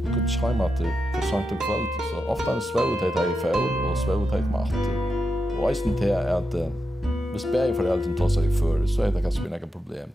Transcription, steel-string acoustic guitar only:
0.05 0.75 C3 medium
0.05 2.38 A#3 medium
0.45 2.77 E4 medium
0.84 4.67 A#4 medium
1.22 1.92 C3 medium
2.39 3.08 C3 medium
2.79 3.16 E4 medium
3.17 4.67 E4 medium
3.55 3.93 C3 medium
3.93 4.32 A#2 medium
4.34 4.70 A2 medium
4.71 5.40 G2 medium
4.71 9.31 G3 medium
4.71 7.04 B3 medium
4.71 5.10 F4 medium
4.71 5.49 B4 medium
5.10 7.42 F4 medium
5.50 7.80 B4 medium
5.87 6.57 G2 medium
7.03 7.73 G2 medium
7.03 9.31 B3 medium
7.43 9.31 F4 medium
7.81 9.31 B4 medium
8.20 8.89 G2 medium
9.36 9.45 G2 medium
9.36 9.45 B3 medium

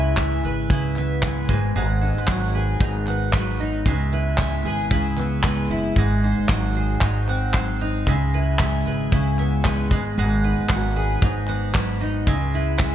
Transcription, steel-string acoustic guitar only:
0.00 0.70 C#3 medium
0.00 1.56 E4 medium
0.18 1.24 G#3 medium
0.45 2.55 B4 medium
0.71 1.56 C#3 medium
0.97 3.07 B3 medium
1.24 2.28 G#3 medium
1.50 1.74 G#2 medium
1.75 2.79 G#2 medium
2.02 3.59 D#4 medium
2.29 3.33 F#3 medium
2.55 4.65 G#4 medium
2.81 3.92 G#2 medium
3.07 4.94 B3 medium
3.34 3.93 F#3 medium
3.60 3.92 D#4 medium
3.86 4.90 C#3 medium
4.13 5.69 E4 medium
4.39 5.44 G#3 medium
4.65 6.54 G#4 medium
4.91 6.03 C#3 medium
5.17 6.02 B3 medium
5.45 6.50 G#3 medium
5.71 6.03 E4 medium
5.97 7.01 G#2 medium
6.24 7.81 D#4 medium
6.51 7.54 F#3 medium
6.77 8.87 G#4 medium
7.02 8.13 G#2 medium
7.28 8.13 C4 medium
7.55 8.14 F#3 medium
7.82 8.14 D#4 medium
8.09 9.12 C#3 medium
8.35 9.98 E4 medium
8.61 9.64 G#3 medium
8.87 10.73 G#4 medium
9.13 9.98 C#3 medium
9.39 11.48 B3 medium
9.65 10.69 G#3 medium
9.91 10.16 G#2 medium
10.18 11.21 G#2 medium
10.45 12.00 D#4 medium
10.70 11.74 F#3 medium
10.96 12.94 G#4 medium
11.22 12.33 G#2 medium
11.49 12.94 B3 medium
11.75 12.34 F#3 medium
12.01 12.34 D#4 medium
12.27 12.94 C#3 medium
12.54 12.94 E4 medium
12.80 12.94 G#3 medium

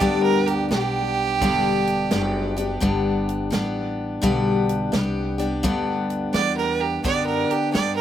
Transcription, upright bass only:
0.01 0.70 D2 medium
0.71 1.39 B1 medium
1.41 2.10 E1 medium
2.12 2.80 F#1 medium
2.82 3.51 G1 medium
3.53 4.21 A1 medium
4.23 4.91 B1 medium
4.93 5.62 C2 medium
5.64 6.32 D2 medium
6.33 7.02 E2 medium
7.04 7.47 F#2 medium
7.50 muted upright bass stroke soft
7.75 8.01 G2 medium

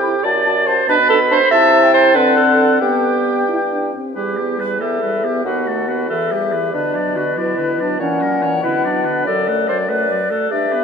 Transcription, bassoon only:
0.00 0.17 C3 medium
0.25 0.81 F#2 medium
0.88 1.43 B2 medium
1.51 2.17 C3 medium
2.15 2.80 D3 medium
2.81 3.91 G2 medium
4.15 5.41 E2 soft
5.45 6.11 D#2 soft
6.09 6.72 E2 soft
6.73 8.02 B2 soft
8.00 8.62 A#2 medium
8.62 9.27 B2 medium
9.25 10.34 F#2 medium
10.51 10.84 G2 medium

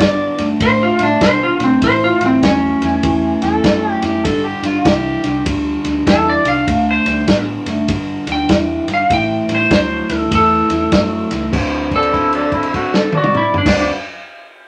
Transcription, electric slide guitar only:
0.62 0.81 C5 loud
0.83 1.01 F4 medium
1.03 1.22 D4 medium
1.23 1.42 C5 medium
1.43 1.62 F4 medium
1.64 1.82 C4 medium
1.84 2.02 C5 loud
2.04 2.23 F4 medium
2.26 2.44 C4 medium
2.45 4.22 C#4 medium
6.09 6.28 A4 medium
6.29 6.48 D5 medium
6.48 6.87 F5 medium
6.91 7.48 C5 medium
8.32 8.89 G5 medium
8.94 9.11 F5 medium
9.14 9.51 G5 medium
9.55 9.72 C5 medium
9.75 10.16 C5 loud
10.16 10.33 A4 medium
10.35 11.51 A4 loud
11.96 13.12 A4 loud
13.17 13.36 F#4 medium
13.37 13.56 E4 medium
13.58 13.86 D4 medium

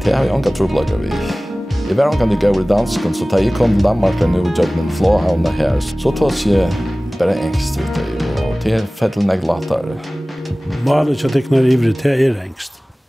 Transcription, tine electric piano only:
0.00 1.05 G#3 medium
0.00 1.06 A#3 medium
0.00 1.07 C#4 medium
0.00 1.07 F#4 medium
1.09 2.09 G#3 medium
1.09 2.10 A#3 medium
1.09 2.10 C#4 medium
1.14 2.11 A#4 loud
2.76 4.16 G#3 medium
2.76 4.16 A#3 medium
2.76 4.17 D#4 medium
2.82 4.18 F4 medium
4.19 5.43 G#3 medium
4.19 5.43 A#3 medium
4.19 5.44 D#4 medium
4.23 5.45 F4 loud
6.10 7.72 A#3 medium
6.10 7.72 B3 medium
6.10 7.73 D#4 medium
6.14 7.74 F#4 medium
7.76 8.76 A#3 medium
7.76 8.77 D#4 medium
7.81 8.78 A#4 medium
9.43 10.82 D#3 medium
9.43 10.83 C#4 medium
9.43 10.84 F4 medium
9.43 10.84 F#4 medium
9.48 10.85 A#4 medium
10.85 12.03 D#3 medium
10.85 12.03 C#4 medium
10.85 12.03 F4 medium
10.85 12.03 F#4 medium
10.91 12.03 A#4 medium

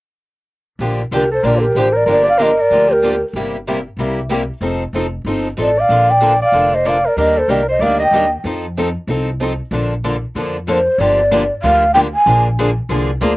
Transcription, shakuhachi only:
1.15 1.31 A#4 medium
1.34 1.47 C5 medium
1.45 1.60 D5 medium
1.59 1.65 A4 soft
1.63 1.79 A#4 medium
1.78 1.98 C5 medium
1.97 2.08 D5 medium
2.11 2.27 D5 medium
2.29 2.44 F5 medium
2.42 2.63 D#5 medium
2.61 2.94 D5 medium
2.92 3.23 A#4 medium
5.62 5.82 D5 medium
5.80 6.12 F5 medium
6.11 6.42 G5 medium
6.43 6.76 F5 medium
6.75 6.90 D#5 medium
6.89 7.10 F5 medium
7.08 7.18 D5 medium
7.18 7.40 D#5 medium
7.38 7.52 C5 medium
7.50 7.69 D5 medium
7.70 7.84 D#5 medium
7.83 8.01 F5 medium
8.03 8.31 G5 medium
10.69 11.01 C5 medium
10.69 10.73 C#5 medium
11.00 11.50 D5 medium
11.63 11.92 F5 medium
11.94 12.00 G5 medium
12.14 12.43 G#5 medium

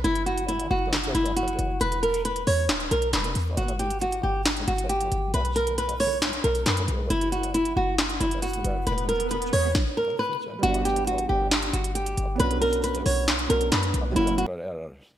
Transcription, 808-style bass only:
0.04 0.68 F#1 loud
0.71 1.13 F#1 loud
1.15 1.57 F#1 loud
1.59 1.80 F#1 loud
1.81 2.44 E1 loud
2.47 2.71 E2 loud
2.69 2.90 D1 loud
2.91 3.12 B1 loud
3.13 3.34 E1 loud
3.35 3.56 E2 loud
3.57 4.21 G1 loud
4.23 4.66 G1 loud
4.68 5.10 G1 loud
5.12 5.33 G1 loud
5.34 6.40 B1 loud
6.44 6.65 B1 loud
6.66 6.87 F#2 loud
6.88 7.09 B1 loud
7.10 7.74 F#1 loud
7.76 8.19 F#1 loud
8.20 8.63 F#1 loud
8.65 8.86 F#1 loud
8.87 9.50 E1 loud
9.53 9.74 E2 loud
10.63 11.27 G1 loud
11.29 11.72 G1 loud
11.73 12.16 G1 loud
12.18 12.39 G1 loud
12.40 13.03 B1 loud
13.06 13.48 B1 loud
13.50 13.71 B1 loud
13.72 13.93 F#2 loud
13.94 14.15 B1 loud
14.16 14.46 F#1 loud

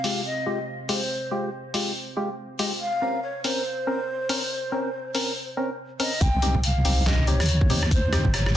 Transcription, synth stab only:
0.04 0.22 G#3 medium
0.04 0.22 F4 medium
0.04 0.22 G4 medium
0.46 0.59 G#3 medium
0.46 0.59 F4 medium
0.46 0.59 G4 medium
0.89 1.02 G#3 medium
0.89 1.02 F4 medium
0.89 1.02 G4 loud
1.31 1.50 G#3 medium
1.31 1.50 F4 medium
1.31 1.50 G4 medium
1.74 1.92 G#3 medium
1.74 1.92 F4 medium
1.74 1.92 G4 medium
2.17 2.30 G#3 medium
2.17 2.30 F4 medium
2.17 2.30 G4 medium
2.59 2.72 G#3 medium
2.59 2.72 F4 medium
2.59 2.72 G4 loud
3.02 3.20 C4 medium
3.02 3.20 C#4 medium
3.02 3.20 A#4 medium
3.44 3.63 C4 medium
3.44 3.63 C#4 medium
3.44 3.63 A#4 medium
3.87 4.00 C4 medium
3.87 4.00 C#4 medium
3.87 4.00 A#4 medium
4.29 4.42 C4 medium
4.29 4.42 C#4 medium
4.29 4.42 A#4 loud
4.72 4.90 C4 medium
4.72 4.90 C#4 medium
4.72 4.90 A#4 medium
5.15 5.33 C4 medium
5.15 5.33 C#4 medium
5.15 5.33 A#4 medium
5.57 5.70 C4 medium
5.57 5.70 C#4 medium
5.57 5.70 A#4 medium
6.00 6.13 C4 loud
6.00 6.13 C#4 medium
6.00 6.13 A#4 loud
6.42 6.60 C4 medium
6.42 6.61 D#4 medium
6.42 6.60 G4 medium
6.85 7.03 C4 medium
6.85 7.03 D#4 medium
6.85 7.03 G4 medium
7.27 7.40 C4 medium
7.27 7.40 D#4 medium
7.27 7.40 G4 loud
7.70 7.83 C4 loud
7.70 7.83 D#4 medium
7.70 7.83 G4 loud
8.12 8.31 C4 medium
8.12 8.31 D#4 medium
8.12 8.31 G4 loud

